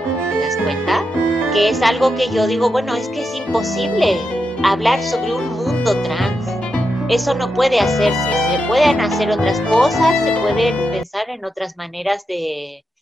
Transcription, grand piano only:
X:1
M:2/4
L:1/8
Q:1/4=110
K:Am
V:1 name="Grand piano"
F,, [CA] ^F,, [^DA] | E,, [EA] E,, [E^G] | A,, [EA] [CEA] [EA] | [K:Em] E,, [GB] ^D,, [FB] |
E,, B, B G | B,,, [FB] ^A,,, [F^c] | B,,, D B F | [K:Am] D,, D B F |
E,, [E^G] A,,, [EA] | C,, [EA] D,, [FB] |]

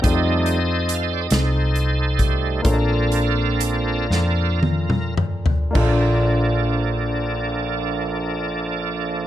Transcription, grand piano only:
X:1
M:6/8
L:1/8
Q:3/8=39
K:Bb
V:1 name="Grand piano"
[CEFAde]6 | [B,DFA_d=d]6 | [B,DFAd]6 |]
V:2 name="Grand piano" clef=bass
z6 | B,,3 z3 | B,,,6 |]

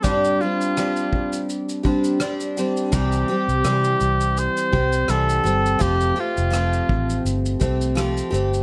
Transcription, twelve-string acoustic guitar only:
X:1
M:4/4
L:1/8
Q:"Swing 16ths" 1/4=83
K:Gmix
V:1 name="Twelve-string acoustic guitar"
[G,,D,G,CDG] [G,CDG] [G,CDG]3 [G,CDG] [G,CDG] [G,CDG] | [C,E,G,CG] [G,CG] [E,G,CG]3 [G,CG] [E,G,CG] [G,CG] | [F,A,CG] [A,CG] [F,A,CG]3 [A,CG] [F,A,CG] [A,CG] |]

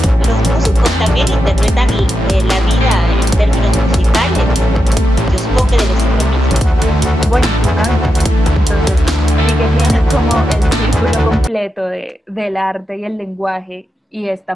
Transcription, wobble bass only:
X:1
M:4/4
L:1/16
Q:1/4=146
K:Am
V:1 name="Wobble bass" clef=bass
A,,,2 z2 A,,,4 z2 _B,,,2 A,,,4 | z16 | A,,,2 z2 A,,,4 z2 _B,,,2 A,,,4 | z12 z3 A,,, |
D,,2 z2 D,,4 z2 E,,2 D,,4 | z16 | D,,2 z2 D,,4 z2 E,,2 D,,4 |]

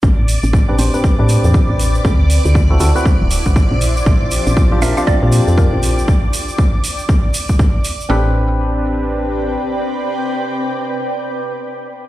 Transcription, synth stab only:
X:1
M:4/4
L:1/16
Q:"Swing 16ths" 1/4=119
K:Am
V:1 name="Synth stab"
z4 z [CDGB] [CDGc] [CDGB]2 [CDGB]6- [CDGB] | z4 z [CE^FA] [CEFA] [CEFB] z8 | z4 z [CDFG] [CDF_B] [CDFG]2 [CDFG]6- [CDFG] | z16 |
[CDGB]16- | [CDGB]16 |]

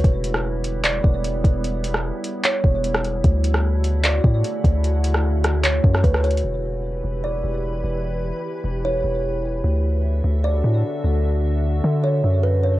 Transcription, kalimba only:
X:1
M:4/4
L:1/8
Q:1/4=150
K:Edor
V:1 name="Kalimba"
z4 d4 | z4 c2 z2 | z4 d4 | z4 c2 B c |
z4 d4 | z4 c2 z2 | z4 d4 | z4 c2 B c |]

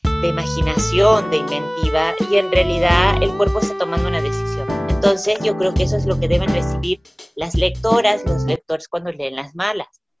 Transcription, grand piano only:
X:1
M:4/4
L:1/16
Q:"Swing 16ths" 1/4=84
K:D
V:1 name="Grand piano"
z16 | z8 z2 a2 f d3 | z12 [B,G] [DB] [=CA] [B,G] |]
V:2 name="Grand piano"
z6 [E,A,DF]2 z8 | [E,A,DF]2 z8 [E,A,DE]2 z2 [E,A,DG]2- | [E,A,DG]4 [E,A,DG]2 z8 z2 |]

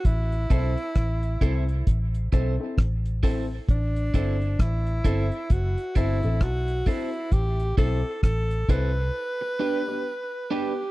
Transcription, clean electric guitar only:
X:1
M:4/4
L:1/8
Q:"Swing 16ths" 1/4=66
K:Ador
V:1 name="Clean electric guitar"
z [EAc] z [EAc] z [EAc] z [EAc] | z [EAc] z [EAc] z [EAc] z [EAc] | z [EAc] z [EAc] z [DGB] z [DGB] |]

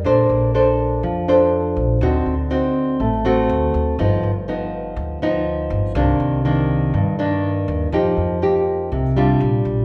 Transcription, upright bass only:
X:1
M:4/4
L:1/8
Q:1/4=122
K:Bb
V:1 name="Upright bass" clef=bass
B,,, B,,,3 F,,3 B,,, | D,, D,,3 A,,,2 D,, D,, | G,,, G,,,3 D,,3 G,,, | C,, C,,3 G,,3 E,, |
F,, F,,3 C,,2 B,,, B,,, |]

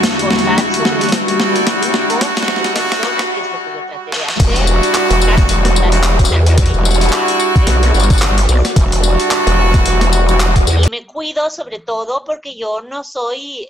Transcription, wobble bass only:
X:1
M:4/4
L:1/16
Q:"Swing 16ths" 1/4=110
K:Em
V:1 name="Wobble bass" clef=bass
z16 | z16 | E,,,3 z2 E,,,3 E,,,6 E,,2- | E,, E,,,3 z4 B,,,2 G,,,4 B,,, z |
E,,,3 z2 E,,,3 E,,,6 E,,2 |]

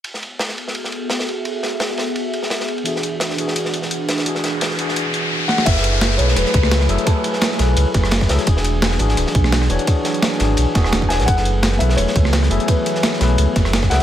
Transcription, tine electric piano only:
X:1
M:4/4
L:1/8
Q:1/4=171
K:F#m
V:1 name="Tine electric piano"
z8 | z8 | [E,DFG]3 [E,DFG]4- [E,DFG] | [E,DFG]3 [E,DFG]3 z2 |
[F,EGAB]3 [F,EGAB]4 [F,EGAe] | [F,EABg]3 [F,EGAB]4 [F,EGAe] | [E,DFG]3 [E,DFG]4 [E,DFc] | [E,DFG]3 [E,DFG]2 [E,DFG]2 [E,DFc] |
[F,EGAB]3 [F,EGAB]4 [F,EGAe] | [F,EB]3 [F,EGAB]4 [F,EGAe] |]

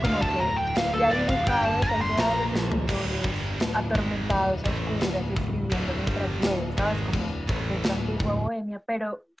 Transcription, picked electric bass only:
X:1
M:4/4
L:1/8
Q:1/4=84
K:Dm
V:1 name="Picked electric bass" clef=bass
D,, D,,, D,,, D,,, G,,,2 B,,, B,,, | D,,, G,,, D,,, ^G,,, D,,, A,,, D,,, D,,, | D,,, G,,, D,,, ^G,,, D,,, A,,, D,,, D,,, |]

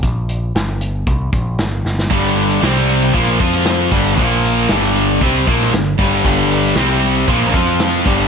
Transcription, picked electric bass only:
X:1
M:4/4
L:1/8
Q:1/4=116
K:Flyd
V:1 name="Picked electric bass" clef=bass
_B,,,2 G,,,2 C,, B,,, G,,, G,,, | G,,,2 C,,2 _B,,, F,,2 G,,, | _B,,,2 G,,,2 C,, B,,, G,,, G,,, | G,,,2 C,,2 _B,,, F,,2 G,,, |]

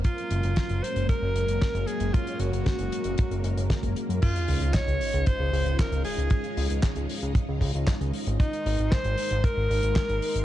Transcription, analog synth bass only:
X:1
M:4/4
L:1/16
Q:1/4=115
K:Db
V:1 name="Analog synth bass" clef=bass
z2 G,,, G,,, z G,,, z G,,, z G,,, G,,, G,,, z G,,, z G,,, | z2 G,,, G,,, z G,,, z G,,, z G,,, G,,, G,,, z G,,, z G,, | z2 D,, D,, z D,, z D,, z D,, D,, D,, z D,, z D,, | z2 D,, D,, z D,, z D,, z D,, D,, D,, z D,, z A,,, |
z2 A,,, A,,, z A,,, z A,,, z A,,, A,,, A,,, z A,,, z A,,, |]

